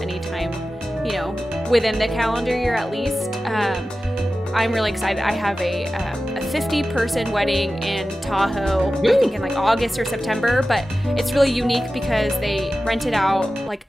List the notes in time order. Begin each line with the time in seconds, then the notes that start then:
Already playing: E2 E3 E4 B4
0.00 B3 E5
0.11 high bongo, high timbale
0.24 G#3 E4 G#4 B4 E5, high bongo, high timbale, maracas
0.39 B1 E3 E4 E5, high bongo, maracas
0.53 E4 E5, high bongo, high timbale, maracas
0.68 G#3 G#4 B4
0.80 B1 G#3 D#4 G#4 B4 D#5, high bongo, low bongo, high timbale, maracas
0.95 D3 D4 D5, high bongo, maracas
1.08 D4 D5, high bongo, high timbale, maracas
1.23 F#3 F#4 A4, high bongo
1.38 high bongo, high timbale, maracas
1.51 E2 E3 E4 E5, high bongo, high timbale, maracas
1.65 G#3 B3 G#4 B4, high bongo, maracas
1.80 B1 G#3 G#4 B4, high timbale, maracas
1.93 A1, high bongo, low bongo, high timbale, low timbale, maracas
2.07 E3 A3 E4 A4 E5, high bongo, maracas
2.22 E3 E4 E5, high bongo, maracas
2.36 high bongo, high timbale, maracas
2.48 G#3 F#4 G#4 A4 F#5, high bongo, high timbale, maracas
2.63 A2 E3 E4 E5, high bongo, maracas
2.77 E4 E5, high bongo, high timbale, maracas
2.90 G#3 C#4 G#4 A4 C#5
3.06 G#2 G#3 G#4 A4, high bongo, low bongo, high timbale, maracas
3.18 F#3 B3 F#4 B4 F#5, high bongo, maracas
3.33 high bongo, high timbale, maracas
3.47 A3 B3 A4 B4 D5, high bongo
3.61 B3 B4, high bongo, high timbale, maracas
3.75 G2 G3 G4 G5, high bongo, high timbale, maracas
3.89 B3 B4 D5, high bongo, maracas
4.03 G2 B3 B4 D5, high timbale
4.17 F#2, high bongo, low bongo, high timbale, low timbale, maracas
4.30 F#3 A3 F#4 A4 F#5, high bongo, maracas
4.44 F#3 B3 F#4 B4 F#5, high bongo, maracas
4.59 high bongo, high timbale, maracas
4.73 A3 E4 A4 C#5 E5, high bongo, high timbale, maracas
4.87 C#2 F#3 F#4 F#5, high bongo, maracas
5.01 E4 E5, high bongo, high timbale, maracas
5.15 A3 A4 C#5, maracas
5.29 F2 A3 D#4 A4 C#5 D#5, high bongo, low bongo, high timbale, low timbale, maracas
5.44 F3 F4 F5, high bongo, maracas
5.57 D4 D5, high bongo, high timbale, maracas
5.71 A3 A4 C5, high bongo, maracas
5.86 high bongo, high timbale, maracas
5.99 C2 F3 F4 F5, high bongo, high timbale, maracas
6.13 A3 C4 A4 C5, high bongo, maracas
6.27 D2 A3 A4 C5, high timbale
6.41 E2, high bongo, low bongo, high timbale, low timbale, maracas
6.55 E3 G#3 E4 G#4 E5, high bongo, maracas
6.69 E3 E4 E5, high bongo, maracas
6.84 high bongo, high timbale
6.97 G#3 E4 G#4 B4 E5, high bongo, high timbale, maracas
7.11 B1 E3 E4 E5, high bongo, maracas
7.26 D#4 D#5, high bongo, high timbale, maracas
7.40 G#3 C#4 G#4 B4 C#5
7.54 E2 G#3 G#4 B4, high bongo, low bongo, high timbale, maracas
7.68 E3 B3 E4 B4 E5, high bongo, maracas
7.82 high bongo, high timbale, maracas
7.96 G3 D4 G4 B4 D5, high bongo, maracas
8.10 E4 E5, high bongo, high timbale, maracas
8.24 A1 C#3 C#4 C#5, high bongo, high timbale, maracas
8.38 E3 E4 G4, high bongo, high timbale, maracas
8.52 B1 E3 E4 G4, maracas
8.65 D2, high bongo, low bongo, low timbale, maracas
8.79 D3 C#4 D4 C#5 D5, high bongo, low timbale, maracas
8.93 D3 D4, high bongo, maracas
9.07 F#3 F#4, high bongo, high timbale
9.21 high bongo, high timbale, maracas
9.29 B3 B4
9.36 A1 C#4 D4 C#5 D5, high bongo, maracas
9.50 high bongo, high timbale, maracas
9.63 A3 A4
9.77 A1 F#3 F#4, high bongo, low bongo, high timbale, low timbale, maracas
9.92 C3 B3 C4 B4, high bongo, maracas
10.06 A3 A4, high bongo, high timbale, maracas
10.20 E3 C4 E4 C5, high bongo, maracas
10.33 high bongo, high timbale, maracas
10.48 G#1 C3 C4, high bongo, high timbale, maracas
10.62 high bongo, maracas
10.76 G#1 D#3 D#4, high timbale, maracas
10.90 G1, high bongo, low bongo, high timbale, maracas
11.04 B2 B3 D4 D5, high bongo, maracas
11.18 B2 B3, high bongo, maracas
11.32 D3 D4, high timbale
11.46 high bongo, high timbale, maracas
11.60 B1 B3 F#4 B4 F#5, high bongo, maracas
11.74 E4 E5, high bongo, high timbale, maracas
11.88 F#3 D4 F#4 D5, maracas
12.02 B1 D3 D4, high bongo, low bongo, high timbale, maracas
12.16 B2 B3 C#4 C#5, high bongo, maracas
12.30 B3 B4, high bongo, high timbale, maracas
12.44 D3 D4 D5, high bongo
12.58 high bongo, high timbale, maracas
12.72 A#1 A#2 A#3, high bongo, high timbale, maracas
12.86 high bongo, maracas
13.00 A#1 D3 D4, high timbale, maracas
13.14 A1, high bongo, low bongo, high timbale, low timbale, maracas
13.28 A2 A3 C#4 C#5, high bongo, maracas
13.42 A2 A3, high bongo, maracas
13.56 C#3 C#4, high bongo, high timbale, maracas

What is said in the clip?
anytime you know, within the calendar year at least. Um, I'm really excited. I have a um, a 50 person wedding in Tahoe. I think in like August or September, but it's really unique because they rented out like